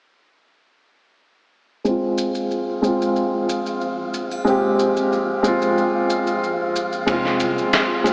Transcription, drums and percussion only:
1.85 maracas soft
2.18 maracas medium
2.35 maracas soft
2.51 maracas soft
2.84 maracas medium
3.02 maracas medium
3.16 maracas soft
3.49 maracas medium
3.66 maracas soft
3.81 maracas soft
4.14 maracas medium
4.31 triangle medium
4.31 maracas soft
4.47 maracas soft
4.79 maracas medium
4.97 maracas soft
5.13 maracas soft
5.44 maracas medium
5.62 maracas medium
5.78 maracas soft
6.10 maracas medium
6.27 maracas soft
6.44 maracas soft
6.76 maracas medium
6.93 maracas soft
7.08 kick loud
7.08 ride medium
7.08 maracas soft
7.25 snare soft
7.40 ride medium
7.40 maracas medium
7.58 maracas medium
7.73 snare loud
7.73 ride medium
7.73 maracas soft
8.06 ride medium
8.06 maracas medium

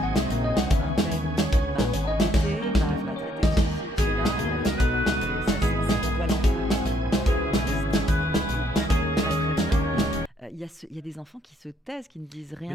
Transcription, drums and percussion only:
0.16 snare loud
0.16 closed hi-hat medium
0.30 closed hi-hat medium
0.57 snare loud
0.57 closed hi-hat medium
0.71 kick loud
0.71 closed hi-hat medium
0.98 snare loud
0.98 closed hi-hat medium
1.12 closed hi-hat loud
1.37 snare loud
1.37 closed hi-hat medium
1.53 kick loud
1.53 closed hi-hat medium
1.78 snare medium
1.78 closed hi-hat medium
1.94 closed hi-hat medium
2.20 snare loud
2.20 closed hi-hat medium
2.34 kick loud
2.34 snare loud
2.34 crash medium
2.75 kick loud
2.75 snare loud
3.43 kick loud
3.43 snare loud
3.57 kick loud
3.57 snare loud
3.57 crash medium
3.98 kick loud
3.98 closed hi-hat medium
4.25 snare loud
4.25 closed hi-hat medium
4.39 closed hi-hat medium
4.65 snare loud
4.65 closed hi-hat medium
4.80 kick medium
4.80 closed hi-hat medium
5.06 snare loud
5.06 closed hi-hat medium
5.21 closed hi-hat medium
5.47 snare loud
5.47 closed hi-hat medium
5.62 kick medium
5.62 closed hi-hat medium
5.89 snare loud
5.89 closed hi-hat medium
6.03 closed hi-hat medium
6.29 snare loud
6.29 closed hi-hat medium
6.44 kick loud
6.44 closed hi-hat medium
6.70 snare loud
6.70 closed hi-hat medium
6.86 closed hi-hat medium
7.12 snare loud
7.12 closed hi-hat medium
7.26 kick loud
7.26 closed hi-hat medium
7.53 snare loud
7.53 closed hi-hat medium
7.67 closed hi-hat medium
7.93 snare loud
7.93 closed hi-hat medium
8.08 kick medium
8.08 closed hi-hat medium
8.34 snare loud
8.34 closed hi-hat medium
8.49 closed hi-hat medium
8.76 snare loud
8.76 closed hi-hat medium
8.90 kick loud
8.90 closed hi-hat medium
9.17 snare loud
9.17 closed hi-hat medium
9.31 closed hi-hat medium
9.57 snare loud
9.57 closed hi-hat medium
9.72 kick loud
9.72 closed hi-hat medium
9.98 snare loud
9.98 closed hi-hat medium
10.13 closed hi-hat medium

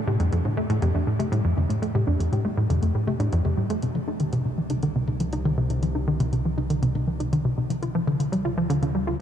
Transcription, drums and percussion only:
0.07 high tom soft
0.20 closed hi-hat medium
0.32 closed hi-hat soft
0.45 high tom soft
0.70 closed hi-hat medium
0.82 closed hi-hat soft
0.82 high tom soft
1.20 closed hi-hat medium
1.20 high tom soft
1.32 closed hi-hat soft
1.58 high tom soft
1.70 closed hi-hat medium
1.83 closed hi-hat soft
1.95 high tom soft
2.20 closed hi-hat medium
2.33 closed hi-hat soft
2.33 high tom soft
2.70 closed hi-hat medium
2.70 high tom soft
2.83 closed hi-hat soft
3.08 high tom soft
3.20 closed hi-hat medium
3.33 closed hi-hat soft
3.45 high tom soft
3.70 closed hi-hat medium
3.82 closed hi-hat soft
3.95 high tom soft
4.20 closed hi-hat medium
4.33 closed hi-hat soft
4.33 high tom soft
4.70 closed hi-hat medium
4.70 high tom soft
4.83 closed hi-hat soft
5.07 high tom soft
5.20 closed hi-hat medium
5.33 closed hi-hat soft
5.45 high tom soft
5.70 closed hi-hat medium
5.83 closed hi-hat soft
5.83 high tom soft
6.20 closed hi-hat medium
6.20 high tom soft
6.33 closed hi-hat soft
6.58 high tom soft
6.70 closed hi-hat medium
6.83 closed hi-hat medium
6.95 high tom soft
7.20 closed hi-hat medium
7.33 closed hi-hat medium
7.33 high tom soft
7.70 closed hi-hat medium
7.70 high tom soft
7.83 closed hi-hat medium
8.08 high tom soft
8.20 closed hi-hat medium
8.33 closed hi-hat medium
8.45 high tom soft
8.70 closed hi-hat medium
8.83 closed hi-hat medium
8.83 high tom soft

